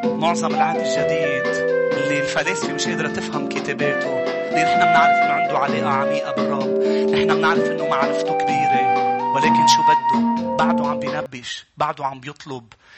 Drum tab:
HH |xxxxxxxx|xxxxxxxx|xxxxxxxx|xxxxxxxx|
SD |--r---r-|r--r---r|--r---r-|r--r---r|
BD |o---o---|o--oo--o|o---o---|o---o---|

HH |xxxxxxxx|xxxxxxxx|
SD |--r---r-|r--r---r|
BD |o---o---|o--oo---|